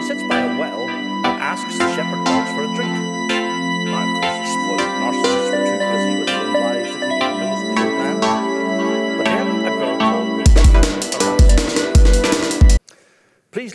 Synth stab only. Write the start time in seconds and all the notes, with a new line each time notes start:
0.31 B3 E4 G4 D5
1.24 B3 E4 G4 D5
1.80 C4 F4 A4 F5
2.26 C4 F4 A4 F5
3.29 C4 F4 A4 F5
4.22 C4 F4 A4 F5
4.78 C4 F4 G4 D5
5.24 C4 F4 G4 D5
6.27 C4 F4 G4 D5
7.21 C4 F4 G4 D5
7.76 A3 E4 G4 C#5
8.22 A3 E4 G4 C#5
9.25 A3 E4 G4 C#5
10.00 A3 E4 G4 C#5
10.74 G3 D4 E4 B4
11.20 G3 D4 E4 B4
12.24 G3 D4 E4 B4